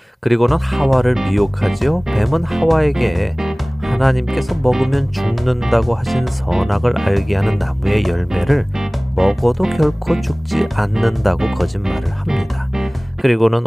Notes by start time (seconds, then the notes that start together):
0.48 C2, cajon bass
0.72 G3 C4 D#4 G4, cajon slap
0.93 G1, cajon bass, cajon slap
1.15 G3 C4 D#4 G4, cajon slap
1.38 G1, cajon bass
1.61 G3 A#3 D4 G4, cajon slap
1.81 F1, cajon bass, cajon slap
2.06 C2 G3 A#3 D4 G4
2.26 F1, cajon bass
2.50 F3 A3 C4 F4, cajon slap
2.70 C2, cajon bass, cajon slap
2.95 F3 A3 C4 F4, cajon slap
3.15 D#2, cajon bass
3.38 G3 A#3 D#4 G4, cajon slap
3.59 D2, cajon bass, cajon slap
3.82 G1 G3 A#3 D#4 G4
4.04 C2, cajon bass
4.28 G3 C4 D#4 G4, cajon slap
4.49 G1, cajon bass, cajon slap
4.72 G3 C4 D#4 G4, cajon slap
4.93 G1, cajon bass
5.16 G3 A#3 D4 G4, cajon slap
5.38 F1, cajon bass, cajon slap
5.61 C2 G3 A#3 D4 G4
5.82 F1, cajon bass
6.06 F3 A3 C4 F4, cajon slap
6.27 C2, cajon bass, cajon slap
6.51 F3 A3 C4 F4, cajon slap
6.72 D#2, cajon bass
6.97 G3 A#3 D#4 G4, cajon slap
7.16 D2, cajon bass, cajon slap
7.41 G1 G3 A#3 D#4 G4, cajon slap
7.61 C2, cajon bass
7.85 G3 C4 D#4 G4, cajon slap
8.05 A#1, cajon bass, cajon slap
8.29 A1 G3 C4 D#4 G4, cajon slap
8.50 G1, cajon bass
8.74 G3 A#3 D4 G4, cajon slap
8.94 C2, cajon bass, cajon slap
9.18 G3 A#3 D4 G4, cajon slap
9.38 F1, cajon bass
9.63 F3 A3 C4 F4, cajon slap
9.82 A1, cajon bass, cajon slap
10.06 C2 F3 A3 C4 F4, cajon slap
10.27 D#2, cajon bass
10.51 G3 A#3 D#4 G4, cajon slap
10.71 G1, cajon bass, cajon slap
10.95 G3 A#3 D#4 G4, cajon slap
11.15 C2, cajon bass
11.39 G3 C4 D#4 G4, cajon slap
11.60 A#1, cajon bass, cajon slap
11.84 A1 G3 C4 D#4 G4, cajon slap
12.05 G1, cajon bass
12.28 G3 A#3 D4 G4, cajon slap
12.50 C2, cajon bass, cajon slap
12.73 G3 A#3 D4 G4, cajon slap
12.95 F1, cajon bass
13.18 F3 A3 C4